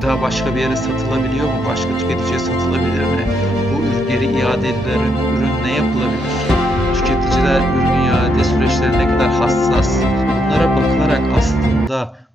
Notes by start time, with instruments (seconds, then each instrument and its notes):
0.00 double bass section A1, cello section A2, viola section C4, french horn section C4 E4, violin section A4 E5, taiko, triangle
0.27 viola section C4, violin section A4 E5
0.53 viola section C4, violin section A4 E5
0.81 double bass section A1, cello section A2, viola section C4, violin section A4 E5
1.08 viola section C4, violin section A4 E5
1.22 taiko
1.35 viola section C4, violin section A4 E5
1.62 double bass section F1, cello section F2, french horn section A3 F4, viola section C4, violin section A4 F5
1.89 viola section C4, violin section A4 F5
2.17 viola section C4, violin section A4 F5
2.44 double bass section F1, cello section F2, viola section C4, violin section A4 F5
2.71 viola section C4, violin section A4 F5
2.98 viola section C4, violin section A4 F5
3.24 double bass section G1, cello section G2, viola section A#3, french horn section A#3 G4, violin section A#4 D5, taiko
3.52 viola section A#3, violin section A#4 D5
3.79 viola section A#3, violin section A#4 D5
4.06 double bass section G1, cello section G2, viola section A#3, violin section A#4 D5
4.33 viola section A#3, violin section A#4 D5
4.60 viola section A#3, violin section A#4 D5
4.87 double bass section D2, cello section D2, viola section C4, french horn section C4 F4, violin section A4 F5, cymbal swell
5.14 viola section C4, violin section A4 F5
5.41 viola section C4, violin section A4 F5
5.68 cello section D2, double bass section D2, viola section C4, violin section A4 F5
5.94 viola section C4, violin section A4 F5
6.22 viola section C4, violin section A4 F5
6.49 double bass section F1, cello section F2, viola section C4, woodwind section C4 F4 G4 F5, french horn section C4 F4, violin section G4 F5, trumpet section G4, concert bass drum, taiko, crash, sub drop
6.77 viola section C4, violin section G4 F5, taiko low-mid
7.04 viola section C4, violin section G4 F5
7.30 double bass section F1, cello section F2, viola section C4, violin section G4 F5, taiko
7.57 viola section C4, violin section G4 F5
7.85 viola section C4, violin section G4 F5
8.10 cello section D2, double bass section D2, viola section C4, violin section F4 F5, woodwind section A4, trumpet section A4, taiko
8.38 viola section C4, violin section F4 F5, taiko low-mid
8.65 viola section C4, violin section F4 F5
8.92 double bass section D2, cello section D2, viola section C4, violin section F4 F5, taiko
9.20 viola section C4, violin section F4 F5
9.46 viola section C4, violin section F4 F5
9.73 double bass section C2, cello section C2, viola section C4, french horn section C4 E4, woodwind section G4 C5 E5, violin section G4 E5, trumpet section G4, taiko
10.01 viola section C4, violin section G4 E5, taiko low-mid
10.27 viola section C4, violin section G4 E5
10.55 cello section C2, double bass section C2, viola section C4, violin section G4 E5, taiko
10.81 viola section C4, violin section G4 E5
11.09 viola section C4, violin section G4 E5
11.34 cello section D2, double bass section D2, french horn section A#3 F4, viola section A#3, woodwind section D4 F4 A#4 F5, violin section A#4 F5, trumpet section A#4, taiko
11.63 viola section A#3, violin section A#4 F5, taiko low-mid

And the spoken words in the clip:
daha başka bir yere satılabiliyor mu? Başka tüketiciye satılabilir mi? Bu geri iade edilen ürün ne yapılabilir? Tüketiciler ürün iade süreçleri ne kadar hassas? Bunlara bakılarak aslında